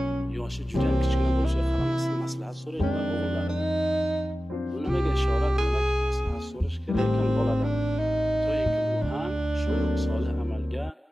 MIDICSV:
0, 0, Header, 1, 4, 480
1, 0, Start_track
1, 0, Tempo, 1032702
1, 1306, Time_signature, 4, 2, 24, 8
1, 5068, End_track
2, 0, Start_track
2, 0, Title_t, "Tenor saxophone"
2, 0, Program_c, 0, 66
2, 0, Note_on_c, 0, 61, 73
2, 189, Note_off_c, 0, 61, 0
2, 364, Note_on_c, 0, 60, 64
2, 673, Note_on_c, 0, 64, 80
2, 680, Note_off_c, 0, 60, 0
2, 1147, Note_off_c, 0, 64, 0
2, 1316, Note_on_c, 0, 62, 74
2, 1607, Note_off_c, 0, 62, 0
2, 1624, Note_on_c, 0, 63, 81
2, 2084, Note_off_c, 0, 63, 0
2, 2255, Note_on_c, 0, 66, 54
2, 2273, Note_on_c, 0, 67, 77
2, 2280, Note_off_c, 0, 66, 0
2, 2584, Note_off_c, 0, 67, 0
2, 2595, Note_on_c, 0, 68, 86
2, 3050, Note_off_c, 0, 68, 0
2, 3242, Note_on_c, 0, 60, 69
2, 3549, Note_on_c, 0, 62, 70
2, 3556, Note_off_c, 0, 60, 0
2, 3715, Note_on_c, 0, 63, 79
2, 3722, Note_off_c, 0, 62, 0
2, 4194, Note_on_c, 0, 62, 70
2, 4201, Note_off_c, 0, 63, 0
2, 4987, Note_off_c, 0, 62, 0
2, 5068, End_track
3, 0, Start_track
3, 0, Title_t, "Grand piano"
3, 0, Program_c, 1, 0
3, 0, Control_c, 1, 64, 127
3, 0, Note_on_c, 1, 53, 40
3, 0, Note_on_c, 1, 55, 37
3, 0, Note_on_c, 1, 58, 37
3, 0, Note_on_c, 1, 61, 38
3, 0, Note_on_c, 1, 65, 46
3, 339, Note_off_c, 1, 53, 0
3, 339, Note_off_c, 1, 58, 0
3, 344, Note_off_c, 1, 55, 0
3, 344, Note_on_c, 1, 52, 41
3, 346, Note_on_c, 1, 58, 36
3, 348, Note_off_c, 1, 61, 0
3, 348, Note_on_c, 1, 73, 37
3, 349, Note_on_c, 1, 60, 36
3, 350, Note_on_c, 1, 67, 46
3, 352, Control_c, 1, 64, 0
3, 353, Note_off_c, 1, 65, 0
3, 440, Control_c, 1, 64, 127
3, 1295, Note_off_c, 1, 60, 0
3, 1296, Note_on_c, 1, 51, 38
3, 1299, Note_on_c, 1, 56, 36
3, 1301, Note_on_c, 1, 60, 35
3, 1304, Note_on_c, 1, 79, 44
3, 1305, Note_off_c, 1, 52, 0
3, 1306, Note_off_c, 1, 58, 0
3, 1307, Note_off_c, 1, 73, 0
3, 1308, Note_off_c, 1, 67, 0
3, 1312, Control_c, 1, 64, 0
3, 1391, Control_c, 1, 64, 127
3, 2083, Note_off_c, 1, 60, 0
3, 2090, Note_on_c, 1, 60, 31
3, 2095, Note_on_c, 1, 62, 31
3, 2098, Note_on_c, 1, 65, 29
3, 2104, Note_on_c, 1, 72, 37
3, 3199, Note_on_c, 1, 55, 45
3, 3211, Note_on_c, 1, 57, 40
3, 3219, Note_off_c, 1, 60, 0
3, 3221, Note_off_c, 1, 51, 0
3, 3222, Note_off_c, 1, 56, 0
3, 3223, Note_off_c, 1, 62, 0
3, 3225, Note_off_c, 1, 65, 0
3, 3225, Note_off_c, 1, 79, 0
3, 3226, Note_on_c, 1, 60, 40
3, 3228, Note_off_c, 1, 72, 0
3, 3232, Control_c, 1, 64, 0
3, 3238, Note_on_c, 1, 51, 38
3, 3248, Note_on_c, 1, 67, 48
3, 3305, Control_c, 1, 64, 127
3, 4173, Note_off_c, 1, 55, 0
3, 4179, Note_off_c, 1, 57, 0
3, 4187, Note_off_c, 1, 60, 0
3, 4193, Note_off_c, 1, 51, 0
3, 4194, Control_c, 1, 64, 0
3, 4198, Note_off_c, 1, 67, 0
3, 4273, Control_c, 1, 64, 127
3, 4492, Note_on_c, 1, 54, 34
3, 4497, Note_on_c, 1, 58, 31
3, 4504, Note_on_c, 1, 60, 32
3, 4511, Note_on_c, 1, 62, 32
3, 4514, Note_on_c, 1, 69, 39
3, 5068, Note_off_c, 1, 54, 0
3, 5068, Note_off_c, 1, 58, 0
3, 5068, Note_off_c, 1, 60, 0
3, 5068, Note_off_c, 1, 62, 0
3, 5068, Note_off_c, 1, 69, 0
3, 5068, End_track
4, 0, Start_track
4, 0, Title_t, "Upright bass"
4, 0, Program_c, 2, 32
4, 0, Note_on_c, 2, 35, 55
4, 327, Note_off_c, 2, 35, 0
4, 344, Note_on_c, 2, 36, 63
4, 806, Note_off_c, 2, 36, 0
4, 824, Note_on_c, 2, 48, 56
4, 1287, Note_off_c, 2, 48, 0
4, 1300, Note_on_c, 2, 41, 64
4, 2244, Note_off_c, 2, 41, 0
4, 2265, Note_on_c, 2, 36, 65
4, 2887, Note_off_c, 2, 36, 0
4, 2908, Note_on_c, 2, 39, 47
4, 3056, Note_off_c, 2, 39, 0
4, 3067, Note_on_c, 2, 40, 51
4, 3216, Note_off_c, 2, 40, 0
4, 3228, Note_on_c, 2, 33, 62
4, 4004, Note_off_c, 2, 33, 0
4, 4022, Note_on_c, 2, 45, 51
4, 4176, Note_off_c, 2, 45, 0
4, 4193, Note_on_c, 2, 38, 61
4, 5068, Note_off_c, 2, 38, 0
4, 5068, End_track
0, 0, End_of_file